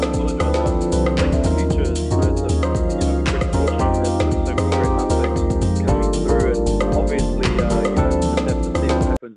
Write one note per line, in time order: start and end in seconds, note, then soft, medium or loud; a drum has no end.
0.00 0.39 C2 medium
0.00 1.43 D3 medium
0.00 0.25 F3 loud
0.00 1.41 F3 medium
0.00 0.26 C4 loud
0.00 1.43 C4 medium
0.00 0.26 D4 loud
0.00 0.26 E4 loud
0.00 1.43 E4 medium
0.00 0.26 A4 loud
0.00 cross-stick loud
0.00 snare medium
0.00 shaker soft
0.14 kick medium
0.14 shaker medium
0.28 shaker medium
0.39 0.79 D2 loud
0.39 0.51 F3 medium
0.39 0.52 C4 medium
0.39 0.52 D4 medium
0.39 0.52 E4 medium
0.39 0.52 B4 medium
0.39 cross-stick loud
0.39 open hi-hat soft
0.39 shaker medium
0.54 0.85 F3 medium
0.54 0.85 C4 medium
0.54 0.85 D4 medium
0.54 0.67 E4 medium
0.54 0.67 A4 loud
0.54 snare medium
0.54 shaker medium
0.66 kick loud
0.66 shaker medium
0.81 0.92 F4 medium
0.81 0.92 A4 medium
0.81 shaker medium
0.92 1.18 C2 loud
0.92 1.06 G4 medium
0.92 1.06 B4 medium
0.92 open hi-hat medium
0.92 shaker loud
1.06 1.18 A4 medium
1.06 1.18 C5 medium
1.06 cross-stick loud
1.18 1.44 D2 loud
1.18 1.33 B4 medium
1.18 1.32 D5 medium
1.18 kick loud
1.18 clap loud
1.18 shaker medium
1.33 1.58 C5 medium
1.33 1.58 E5 medium
1.33 kick loud
1.33 shaker medium
1.44 1.70 D#2 loud
1.44 3.77 D#3 medium
1.44 1.97 F#3 medium
1.44 3.77 C#4 medium
1.44 1.97 C#4 medium
1.44 3.77 D#4 medium
1.44 1.97 D#4 medium
1.44 1.97 F4 medium
1.44 1.97 A#4 loud
1.44 3.77 F5 medium
1.44 open hi-hat soft
1.44 shaker medium
1.58 shaker medium
1.70 2.10 D#2 loud
1.70 kick loud
1.70 shaker medium
1.85 shaker medium
1.96 open hi-hat medium
1.96 shaker loud
2.11 2.48 F2 medium
2.11 2.52 C#4 medium
2.11 2.52 D#4 medium
2.11 2.52 F4 medium
2.11 2.17 F#4 medium
2.11 shaker medium
2.19 2.56 G#4 medium
2.19 kick medium
2.19 shaker medium
2.37 shaker medium
2.49 2.88 D#2 loud
2.49 open hi-hat soft
2.49 shaker medium
2.63 3.36 F#3 medium
2.63 3.36 C#4 medium
2.63 3.36 D#4 medium
2.63 3.36 F4 medium
2.63 3.37 C5 medium
2.63 cross-stick loud
2.63 shaker medium
2.75 kick loud
2.75 shaker medium
2.90 shaker medium
3.01 3.52 C#2 medium
3.01 open hi-hat medium
3.01 shaker loud
3.27 kick loud
3.27 clap loud
3.27 shaker medium
3.41 kick loud
3.41 cross-stick loud
3.41 shaker medium
3.53 3.79 D#2 loud
3.53 3.75 F#3 medium
3.53 3.75 C#4 medium
3.53 3.75 D#4 medium
3.53 3.75 F4 medium
3.53 3.75 A#4 medium
3.53 open hi-hat soft
3.53 shaker medium
3.67 cross-stick medium
3.67 shaker medium
3.79 4.19 F2 loud
3.79 5.86 F3 medium
3.79 4.43 G#3 loud
3.79 5.86 G#3 loud
3.79 4.43 C4 loud
3.79 5.86 D#4 medium
3.79 4.43 D#4 loud
3.79 4.43 F4 loud
3.79 5.86 G4 medium
3.79 4.44 G4 loud
3.79 kick loud
3.79 shaker medium
3.94 shaker soft
4.05 open hi-hat medium
4.05 shaker loud
4.20 4.57 D#2 medium
4.20 cross-stick loud
4.20 snare medium
4.20 shaker medium
4.31 kick loud
4.31 shaker medium
4.46 shaker medium
4.57 4.97 F2 medium
4.57 4.69 G#3 medium
4.57 4.69 C4 medium
4.57 4.69 D#4 medium
4.57 4.70 F4 medium
4.57 4.70 G#4 medium
4.57 cross-stick loud
4.57 open hi-hat soft
4.57 shaker medium
4.71 5.02 G#3 medium
4.71 5.03 C4 medium
4.71 5.03 D#4 medium
4.71 5.03 F4 medium
4.71 5.03 G4 loud
4.71 snare medium
4.71 shaker medium
4.84 kick loud
4.84 shaker medium
4.99 shaker medium
5.09 5.35 D2 loud
5.09 5.73 G#3 medium
5.09 5.73 C4 medium
5.09 5.74 D#4 medium
5.09 5.74 F4 medium
5.09 5.74 A#4 loud
5.09 open hi-hat medium
5.09 shaker loud
5.24 cross-stick loud
5.36 5.61 D#2 loud
5.36 kick loud
5.36 shaker medium
5.50 kick loud
5.50 shaker medium
5.62 5.87 F2 loud
5.62 open hi-hat soft
5.62 shaker medium
5.76 shaker medium
5.87 6.27 G1 loud
5.87 6.19 G3 loud
5.87 7.95 G3 medium
5.87 6.20 A#3 loud
5.87 7.95 A#3 medium
5.87 6.20 D4 loud
5.87 6.20 F4 loud
5.87 6.20 A4 loud
5.87 7.95 A5 medium
5.87 kick loud
5.87 low conga medium
5.87 shaker medium
6.03 shaker soft
6.13 open hi-hat medium
6.13 high conga medium
6.13 shaker loud
6.28 6.65 A#1 medium
6.28 6.69 G3 medium
6.28 6.69 A#3 medium
6.28 6.69 D4 medium
6.28 6.70 F4 medium
6.28 6.70 A#4 medium
6.28 shaker medium
6.40 kick loud
6.40 shaker medium
6.54 shaker medium
6.66 7.05 G1 loud
6.66 open hi-hat soft
6.66 shaker medium
6.80 7.53 G3 medium
6.80 6.86 A3 medium
6.80 7.53 D4 medium
6.80 7.54 F4 medium
6.80 7.54 C5 medium
6.80 cross-stick loud
6.80 shaker medium
6.87 7.56 A#3 medium
6.92 kick loud
6.92 shaker medium
7.07 shaker medium
7.18 7.72 F1 medium
7.18 open hi-hat medium
7.18 high conga medium
7.18 shaker loud
7.33 high conga soft
7.44 kick loud
7.44 clap loud
7.44 low conga medium
7.44 shaker medium
7.59 kick loud
7.59 cross-stick loud
7.59 high conga medium
7.59 shaker medium
7.70 7.96 G1 medium
7.70 7.92 G3 medium
7.70 7.92 A#3 medium
7.70 7.92 D4 medium
7.70 7.92 F4 medium
7.70 7.93 A4 medium
7.70 open hi-hat soft
7.70 high conga medium
7.70 shaker medium
7.84 cross-stick loud
7.84 shaker medium
7.96 8.39 D2 loud
7.96 9.17 D3 medium
7.96 8.60 F3 loud
7.96 9.17 C4 medium
7.96 8.60 C4 medium
7.96 8.61 D4 medium
7.96 9.17 E4 medium
7.96 8.61 E4 loud
7.96 8.61 A4 loud
7.96 kick loud
7.96 low conga medium
7.96 shaker medium
8.11 shaker medium
8.22 open hi-hat medium
8.22 high conga medium
8.22 shaker loud
8.37 8.74 C2 loud
8.37 cross-stick loud
8.37 snare medium
8.37 shaker medium
8.48 kick medium
8.48 shaker medium
8.63 shaker medium
8.74 9.14 D2 loud
8.74 8.86 F3 medium
8.74 8.86 C4 medium
8.74 8.87 D4 medium
8.74 8.87 E4 medium
8.74 8.87 C5 medium
8.74 cross-stick loud
8.74 open hi-hat soft
8.74 shaker medium
8.89 9.17 F3 medium
8.89 9.17 C4 medium
8.89 9.17 D4 medium
8.89 9.17 E4 medium
8.89 9.17 C5 loud
8.89 snare medium
8.89 shaker medium
9.01 kick loud
9.01 shaker medium